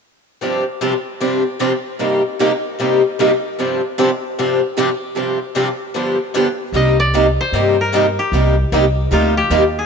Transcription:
0.41 G2 C3 F3 C4 D4 G4
0.81 G2 C3 F3 C4 D4 G4
1.21 G2 C3 F3 C4 D4 G4
1.60 G2 C3 F3 C4 D4 G4
1.99 G2 C3 G3 A#3 D#4 G4
2.40 G2 C3 G3 A#3 D#4 G4
2.79 G2 C3 G3 A#3 D#4 G4
3.19 G2 C3 G3 A#3 D#4 G4
3.59 G2 C3 F3 C4 D4 G4
3.98 G2 C3 F3 C4 D4 G4
4.39 G2 C3 F3 C4 D4 G4
4.77 G2 C3 F3 C4 D4 G4
5.16 G2 C3 F3 C4 D4 G4
5.55 G2 C3 F3 C4 D4 G4
5.94 G2 D3 F3 B3 D4 G4
6.34 G2 D3 F3 B3 D4 G4
6.72 C2 C3 G3 A#3 D#4 G4 D#5
7.00 D5
7.14 C3 G3 A#3 D#4 G4
7.41 C5
7.52 G2 C3 G3 A#3 D#4 G4
7.81 A#4
7.92 C3 G3 A#3 D#4 G4
8.19 G4
8.32 C2 C3 G3 A#3 D#4 G4
8.72 C2 C3 G3 A#3 D#4 G4
9.11 D2 C3 G3 A#3 D#4 F4 G4
9.37 G4
9.50 D#2 C3 G3 A#3 D#4 G4
9.79 G#4

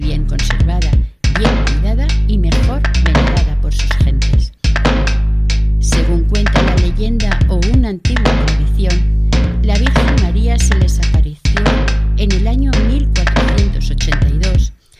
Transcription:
Already playing: D#1
0.39 D#1, closed hi-hat
0.50 finger snap
0.60 G#1, kick
0.82 closed hi-hat
0.93 kick
1.24 G#1, kick, closed hi-hat
1.36 finger snap
1.45 snare, clap
1.67 finger snap, closed hi-hat
2.09 closed hi-hat
2.52 G#1, snare, closed hi-hat
2.63 kick, closed hi-hat
2.85 finger snap
2.94 B1, closed hi-hat
3.06 finger snap
3.16 snare, clap
3.27 finger snap
3.37 F#1, kick, closed hi-hat
3.79 closed hi-hat
3.91 finger snap
4.01 G#1, kick
4.22 closed hi-hat
4.33 kick
4.64 G#1, kick, closed hi-hat
4.76 finger snap
4.86 snare, clap
5.07 finger snap, closed hi-hat
5.50 closed hi-hat
5.92 G#1, snare, closed hi-hat
6.35 closed hi-hat
6.46 finger snap
6.56 snare, clap
6.68 finger snap
6.77 D#1, kick, closed hi-hat
7.20 D#1, closed hi-hat
7.31 finger snap
7.41 G#1, kick
7.62 closed hi-hat
7.74 kick
8.05 G#1, kick, closed hi-hat
8.16 finger snap
8.26 snare, clap
8.48 finger snap, closed hi-hat
8.90 closed hi-hat
9.33 A#1, snare, closed hi-hat
9.44 kick
9.75 closed hi-hat
9.86 finger snap
9.96 snare, clap
10.08 finger snap
10.18 kick, closed hi-hat
10.60 B1, closed hi-hat
10.72 finger snap
10.82 G#1, kick
11.03 closed hi-hat
11.14 kick
11.45 G#1, kick, closed hi-hat
11.57 finger snap
11.67 snare, clap
11.88 finger snap, closed hi-hat
12.30 closed hi-hat
12.73 G#1, snare, closed hi-hat
13.16 closed hi-hat
13.27 finger snap
13.37 snare, clap
13.48 finger snap
13.58 D#1, kick, closed hi-hat
14.01 D#1, closed hi-hat
14.12 finger snap
14.22 G#1, kick
14.43 closed hi-hat
14.55 kick

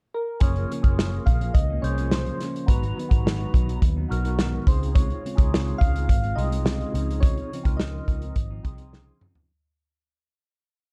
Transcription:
0.14 A#4
0.40 F#1 F#2 C#3 F3 A#3 C#4 F4 G#4 A#4 C#5, kick, closed hi-hat
0.56 F3 A#3 C#4, closed hi-hat
0.69 C#3 F3 A#3 C#4, closed hi-hat
0.81 F#1 C#4 F4 G#4 A#4, kick, closed hi-hat
0.87 F3 A#3
0.98 F#2 C#3 F3 A#3 C#4, snare
1.12 F3 A#3 C#4, closed hi-hat
1.26 A#1 C#3 F3 A#3 C#4 F5, kick, closed hi-hat
1.41 F3 A#3 C#4, closed hi-hat
1.54 C#2 D#5, kick, closed hi-hat
1.70 F3 A#3 C#4
1.82 C2 C#4 F4 G#4 C5 C#5, closed hi-hat
1.98 F3 A#3 C#4, closed hi-hat
2.11 F#2 C#3 F3 A#3 C#4 C5, snare
2.26 closed hi-hat
2.40 C#3 F3 A#3 C#4, snare, closed hi-hat
2.56 closed hi-hat
2.66 G#1 G#2 D#3 B3 D#4 F#4 B4 A#5, kick, closed hi-hat
2.70 F#3 B3 D#4
2.82 F#3 B3 D#4, closed hi-hat
2.96 D#3 F#3 B3 D#4, closed hi-hat
3.09 G#1 B3 D#4 F#4 A#5, kick, closed hi-hat
3.13 F#3
3.25 G#2 D#3 F#3 B3 D#4, snare
3.40 closed hi-hat
3.52 B1 D#3 F#3 B3 D#4, kick, closed hi-hat
3.67 F#3 B3 D#4, closed hi-hat
3.82 D#2, kick, closed hi-hat
3.96 F#3 B3 D#4
4.08 B1 B3 D#4 F#4 A#4, closed hi-hat
4.25 F#3 B3 D#4, closed hi-hat
4.39 G#2 D#3 F#3 B3 D#4, snare
4.65 C#2 C#3 C4 D#4 F4 G#4 C5, kick, closed hi-hat
4.70 G#3 C4 F4
4.83 closed hi-hat
4.95 C#3 G#3 C4 F4 C#5, kick, closed hi-hat
5.10 G#3 C4 F4, closed hi-hat
5.24 C#3 G#3 C4 F4, closed hi-hat
5.35 C#2 C#4 D#4 F4 G#4, kick, closed hi-hat
5.41 C4
5.53 C#3 G#3 C4 F4, snare
5.68 closed hi-hat
5.78 C#2 C#3 F5, kick, closed hi-hat
5.83 G#3 C4 F4
5.95 G#3 C4 F4, closed hi-hat
6.09 G#1, kick, closed hi-hat
6.22 G#3 C4 F4, closed hi-hat
6.36 C2 C4 D#4 F4 G#4 D#5, closed hi-hat
6.50 G#3 C4 F4, closed hi-hat
6.64 C#3 G#3 C4 F4, snare
6.81 closed hi-hat
6.92 C#2 C#3 F3 C4 D#4 F4 G#4, closed hi-hat
6.97 C4 D#4
7.11 closed hi-hat
7.20 C#3 F3 C4 D#4 C#5, kick, closed hi-hat
7.37 F3 C4 D#4, closed hi-hat
7.51 C#3 F3 C4 D#4, closed hi-hat
7.64 C#2 C4 D#4 F4 A#4, kick, closed hi-hat
7.69 F3
7.77 D#5, snare
7.82 C#3 F3 C4 D#4
8.08 C#2 C#3 F3 C4 D#4, kick, closed hi-hat
8.22 F3 C4 D#4, closed hi-hat
8.36 G#1, kick, closed hi-hat
8.51 F3 C4 D#4
8.63 C2 C4 D#4 F4 G#4, kick, closed hi-hat
8.78 F3 C4 D#4, closed hi-hat
8.93 C#3 F3 C4 D#4, snare
9.20 C#3 F3 C4 D#4, mid tom
9.35 floor tom

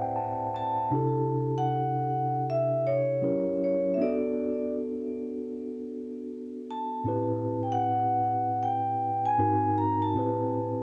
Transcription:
Already playing: A2 C4 E4 G4 B4 C5 D5 E5 F#5 A5
0.01 G5
0.16 A5
0.54 A5
0.90 C3 D4 E4 G4
0.95 A4
1.58 F#5
2.50 E5
2.87 C#5
3.22 F#3 C#4 E4 G4 A#4
3.64 C#5
3.94 B3 E5
3.98 D4 F#4 A4 D5
6.71 A5
7.04 A2 C4 E4 G4
7.08 B4
7.63 G5
7.72 F#5
8.63 G5
9.26 G#5
9.38 G#2 C4 D#4 F#4 A#4
9.78 A#5
10.02 A5
10.14 A2 C4 E4 G4
10.19 B4

